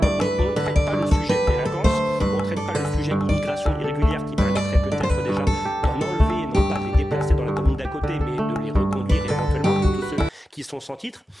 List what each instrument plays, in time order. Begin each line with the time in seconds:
Already playing: kora A3 D4 E4 G4 A4 B4
0.02 kora G2, steel-string acoustic guitar D5, calabash thump
0.20 steel-string acoustic guitar B4, calabash click
0.38 kora D5, calabash thump
0.48 calabash click
0.56 kora D3, steel-string acoustic guitar B4
0.67 calabash click
0.76 steel-string acoustic guitar D5, calabash thump
0.93 kora G2, calabash click
1.03 calabash click
1.11 steel-string acoustic guitar A4, calabash thump
1.29 kora G4, steel-string acoustic guitar B4
1.47 kora D3, calabash thump, calabash click
1.56 calabash click
1.65 steel-string acoustic guitar A4, kora A4
1.84 kora A3, steel-string acoustic guitar C5, calabash thump
1.94 calabash click
2.20 kora G2, steel-string acoustic guitar B4, calabash thump
2.40 calabash click
2.56 steel-string acoustic guitar A4, kora D5
2.66 calabash click
2.75 kora D3, steel-string acoustic guitar B4
2.85 calabash click
2.94 calabash thump
3.11 kora G2, calabash click
3.21 calabash click
3.29 steel-string acoustic guitar D5, calabash thump
3.47 kora G4
3.65 kora D3, calabash thump, calabash click
3.75 calabash click
3.84 kora A4
4.02 kora A3, calabash thump
4.11 calabash click
4.38 kora G2, steel-string acoustic guitar B4, calabash thump
4.55 steel-string acoustic guitar D5, calabash click
4.75 kora D5, calabash thump
4.83 calabash click
4.92 kora D3, steel-string acoustic guitar D5
5.01 steel-string acoustic guitar C5, calabash click
5.09 steel-string acoustic guitar B4, calabash thump
5.28 kora G2, calabash click
5.37 calabash click
5.47 steel-string acoustic guitar A4, calabash thump
5.65 kora G4
5.83 kora D3, calabash thump, calabash click
5.92 calabash click
6.01 steel-string acoustic guitar A4, kora A4
6.20 kora A3, calabash thump
6.30 calabash click
6.55 kora G2, steel-string acoustic guitar G4, calabash thump
6.67 calabash click
6.76 calabash click
6.85 calabash click
6.93 kora D5, calabash thump, calabash click
7.11 kora D3
7.21 calabash click
7.30 calabash thump
7.48 kora G2
7.57 calabash click
7.66 calabash thump, calabash click
7.75 calabash click
7.84 kora G4, calabash thump
8.01 kora D3, calabash thump
8.19 kora A4, calabash thump
8.38 kora A3, calabash click
8.56 calabash click
8.75 kora G2, calabash thump
8.93 calabash click
9.09 steel-string acoustic guitar B4, kora D5, calabash thump
9.21 calabash click
9.28 kora D3, steel-string acoustic guitar A4
9.39 calabash click
9.48 calabash thump
9.64 kora G2, steel-string acoustic guitar G4, calabash click
9.76 calabash click
9.82 steel-string acoustic guitar F#4, kora F#4, calabash thump
10.02 kora B4
10.18 kora D3, steel-string acoustic guitar E4, calabash thump, calabash click